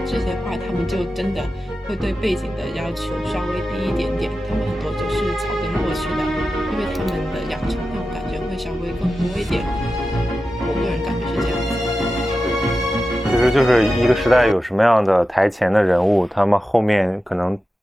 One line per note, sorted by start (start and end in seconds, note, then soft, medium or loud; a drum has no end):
0.00 2.02 F#1 medium
0.00 0.13 C4 medium
0.00 1.65 F#4 medium
0.00 1.65 A#4 medium
0.00 1.76 F#5 soft
0.12 0.19 F#1 medium
0.12 1.07 A#3 medium
0.12 0.20 A#4 medium
0.12 0.19 C#5 medium
0.12 taiko medium
0.29 0.35 F#1 soft
0.29 0.35 A#4 soft
0.29 0.35 C#5 soft
0.45 0.51 F#1 soft
0.45 0.51 A#4 soft
0.59 0.67 F#1 soft
0.59 0.67 A#4 soft
0.59 0.66 C#5 soft
0.75 0.82 F#1 medium
0.75 0.81 A#4 soft
0.75 0.81 C#5 soft
0.75 taiko medium
0.90 0.98 F#1 soft
0.90 0.97 A#4 soft
0.90 0.97 C#5 soft
1.22 1.28 F#1 soft
1.22 1.29 A#4 soft
1.22 1.28 C#5 soft
1.37 1.44 F#1 soft
1.37 1.44 A#4 soft
1.37 1.44 C#5 soft
1.37 taiko medium
1.69 1.75 F#1 soft
1.69 1.75 A#4 soft
1.84 1.91 F#1 soft
1.84 1.90 A#4 soft
1.84 1.90 C#5 soft
2.00 2.07 G#1 soft
2.00 5.77 G#1 soft
2.00 2.59 C4 medium
2.00 2.06 G#4 soft
2.00 5.72 G#4 soft
2.00 2.06 C5 medium
2.00 5.72 C5 soft
2.00 5.72 D#5 soft
2.00 taiko medium
2.15 2.22 G#1 soft
2.15 2.23 G#4 soft
2.15 2.22 C5 soft
2.32 2.38 G#1 soft
2.32 2.38 G#4 soft
2.47 2.53 G#1 soft
2.47 2.53 G#4 soft
2.47 2.53 C5 soft
2.62 2.69 G#1 medium
2.62 2.94 C#4 medium
2.62 2.69 G#4 soft
2.62 2.68 C5 soft
2.62 taiko medium
2.77 2.85 G#1 soft
2.77 2.84 G#4 soft
2.77 2.84 C5 soft
2.94 3.86 D#4 medium
3.09 3.16 G#1 soft
3.09 3.16 G#4 soft
3.09 3.16 C5 soft
3.24 3.30 G#1 soft
3.24 3.32 G#4 soft
3.24 3.31 C5 medium
3.24 taiko medium
3.56 3.63 G#1 soft
3.56 3.62 G#4 soft
3.56 3.63 G#4 soft
3.71 3.78 G#1 soft
3.71 3.79 G#4 soft
3.71 3.79 C5 soft
3.87 3.94 G#1 medium
3.87 4.81 C4 medium
3.87 3.94 G#4 soft
3.87 3.94 C5 medium
3.87 taiko medium
4.03 4.10 G#1 soft
4.03 4.09 G#4 soft
4.03 4.09 C5 soft
4.18 4.25 G#1 soft
4.18 4.24 G#4 soft
4.18 4.25 G#4 soft
4.33 4.41 G#1 soft
4.33 4.42 G#4 soft
4.33 4.40 C5 soft
4.49 4.56 G#1 medium
4.49 4.57 G#4 medium
4.49 4.56 C5 medium
4.49 taiko medium
4.65 4.72 G#1 soft
4.65 4.72 G#4 soft
4.65 4.72 C5 soft
4.81 5.75 G#4 medium
4.97 5.03 G#1 soft
4.97 5.04 G#4 medium
4.97 5.03 C5 medium
5.12 5.18 G#1 medium
5.12 5.20 G#4 medium
5.12 5.19 C5 medium
5.12 taiko medium
5.44 5.50 G#1 soft
5.44 5.50 G#4 medium
5.44 5.51 G#4 medium
5.59 5.66 G#1 medium
5.59 5.65 G#4 medium
5.59 5.66 C5 medium
5.74 9.50 D#1 medium
5.74 5.82 D#2 medium
5.74 6.69 D#4 medium
5.74 5.81 F#4 medium
5.74 9.15 F#4 medium
5.74 9.15 A#4 medium
5.74 5.82 A#4 medium
5.74 9.27 D#5 medium
5.74 taiko medium
5.89 5.97 D#2 medium
5.89 5.96 F#4 soft
5.89 5.97 A#4 soft
6.05 6.13 D#2 medium
6.05 6.11 F#4 soft
6.05 6.12 F#4 medium
6.20 6.29 D#2 soft
6.20 6.28 F#4 soft
6.20 6.27 A#4 medium
6.36 6.44 D#2 medium
6.36 6.43 F#4 medium
6.36 6.42 A#4 medium
6.36 taiko medium
6.51 6.59 D#2 soft
6.51 6.60 F#4 soft
6.51 6.58 A#4 medium
6.69 7.00 C#4 medium
6.84 6.91 D#2 soft
6.84 6.90 F#4 soft
6.84 6.90 A#4 soft
6.99 7.06 D#2 medium
6.99 7.61 C4 medium
6.99 7.06 F#4 medium
6.99 7.06 A#4 medium
6.99 taiko medium
7.31 7.38 D#2 soft
7.31 7.38 F#4 soft
7.46 7.53 D#2 soft
7.46 7.53 F#4 soft
7.46 7.53 A#4 soft
7.62 7.69 D#2 medium
7.62 8.56 A#3 medium
7.62 7.69 F#4 soft
7.62 7.69 A#4 medium
7.62 taiko medium
7.62 reverse cymbal medium
7.78 7.84 D#2 soft
7.78 7.85 F#4 soft
7.78 7.86 A#4 soft
7.93 8.00 D#2 soft
7.93 7.99 F#4 soft
7.93 8.01 F#4 soft
8.08 8.15 D#2 soft
8.08 8.15 F#4 soft
8.08 8.16 A#4 soft
8.24 8.31 D#2 soft
8.24 8.30 F#4 soft
8.24 8.32 A#4 soft
8.24 taiko medium
8.40 8.46 D#2 soft
8.40 8.47 F#4 soft
8.40 8.48 A#4 soft
8.71 8.78 D#2 soft
8.71 8.78 F#4 soft
8.71 8.79 A#4 soft
8.87 8.93 D#2 soft
8.87 8.93 F#4 soft
8.87 8.94 A#4 soft
8.87 taiko medium
9.03 taiko high medium
9.19 9.25 D#2 soft
9.19 9.26 F#4 soft
9.19 taiko high medium
9.34 9.41 D#2 soft
9.34 9.41 F#4 soft
9.34 9.41 A#4 soft
9.34 taiko low medium
9.50 9.56 A#1 medium
9.50 13.27 A#1 medium
9.50 9.56 A#2 medium
9.50 9.56 C#4 medium
9.50 13.21 C#4 medium
9.50 9.56 F4 medium
9.50 10.40 G#4 medium
9.50 13.21 A#4 medium
9.50 10.40 G#5 medium
9.50 taiko medium
9.50 impact medium
9.66 9.72 A#2 soft
9.66 9.72 C#4 soft
9.66 9.72 F4 soft
9.81 9.87 A#1 soft
9.81 9.88 A#2 soft
9.81 9.88 A#3 soft
9.81 9.88 C#4 soft
9.98 10.04 A#2 soft
9.98 10.04 C#4 soft
9.98 10.04 F4 soft
10.12 10.19 A#1 medium
10.12 10.20 A#2 medium
10.12 10.20 C#4 medium
10.12 10.20 F4 medium
10.12 taiko medium
10.29 10.35 A#2 soft
10.29 10.35 C#4 soft
10.29 10.35 F4 soft
10.44 11.36 A#4 medium
10.44 11.38 A#5 medium
10.44 taiko low medium
10.60 10.66 A#2 soft
10.60 10.67 C#4 medium
10.60 10.67 F4 medium
10.60 taiko low soft
10.75 10.82 A#1 medium
10.75 10.82 A#2 medium
10.75 10.82 C#4 medium
10.75 10.82 F4 medium
10.75 taiko medium
10.91 taiko low soft
11.06 11.14 A#1 medium
11.06 11.14 A#2 medium
11.06 11.13 A#3 medium
11.06 11.13 C#4 soft
11.06 taiko low medium
11.22 11.29 A#2 medium
11.22 11.29 C#4 medium
11.22 11.29 F4 medium
11.38 11.44 A#1 medium
11.38 11.44 A#2 medium
11.38 11.44 C#4 medium
11.38 11.44 F4 medium
11.38 12.30 F5 medium
11.38 12.30 F6 medium
11.38 taiko medium
11.53 11.60 A#2 medium
11.53 11.59 C#4 medium
11.53 11.60 F4 medium
11.69 11.76 A#1 medium
11.69 11.76 A#2 medium
11.69 11.76 A#3 medium
11.69 11.75 C#4 medium
11.85 11.91 A#2 medium
11.85 11.91 C#4 medium
11.85 11.91 F4 medium
12.00 12.07 A#1 loud
12.00 12.07 A#2 medium
12.00 12.07 C#4 medium
12.00 12.07 F4 medium
12.00 taiko medium
12.16 12.23 A#2 medium
12.16 12.22 C#4 medium
12.16 12.22 F4 medium
12.31 13.25 C#5 medium
12.31 13.25 C#6 loud
12.31 taiko low medium
12.47 12.54 A#2 medium
12.47 12.53 C#4 medium
12.47 12.54 F4 medium
12.47 taiko low soft
12.62 12.69 A#1 medium
12.62 12.69 A#2 medium
12.62 12.68 C#4 medium
12.62 12.68 F4 medium
12.62 taiko medium
12.79 taiko low medium
12.93 13.01 A#1 medium
12.93 13.01 A#2 medium
12.93 13.00 A#3 medium
12.93 12.99 C#4 medium
12.93 taiko low medium
13.09 13.17 A#2 medium
13.09 13.16 C#4 medium
13.09 13.16 F4 medium
13.24 13.31 F#1 medium
13.24 14.52 F#1 medium
13.24 13.32 F#2 medium
13.24 14.52 C#4 medium
13.24 13.31 C#4 medium
13.24 13.31 F#4 medium
13.24 14.52 A#4 medium
13.24 13.56 F#5 medium
13.24 13.56 F#6 medium
13.24 taiko loud
13.41 13.47 F#2 medium
13.41 13.48 C#4 soft
13.41 13.48 F#4 soft
13.56 13.63 F#1 medium
13.56 13.63 F#2 medium
13.56 13.63 A#3 medium
13.56 13.63 C#4 medium
13.56 14.18 D#5 medium
13.56 14.18 D#6 medium
13.72 13.78 F#2 medium
13.72 13.78 C#4 medium
13.72 13.78 F#4 medium
13.87 13.94 F#1 medium
13.87 13.94 F#2 medium
13.87 13.94 C#4 medium
13.87 13.93 F#4 medium
13.87 taiko medium
14.03 14.10 F#2 medium
14.03 14.09 C#4 soft
14.03 14.09 F#4 soft
14.19 14.52 C#5 medium
14.19 14.52 C#6 medium
14.19 taiko low medium
14.34 14.41 F#2 soft
14.34 14.40 C#4 medium
14.34 14.40 F#4 medium
14.34 taiko low soft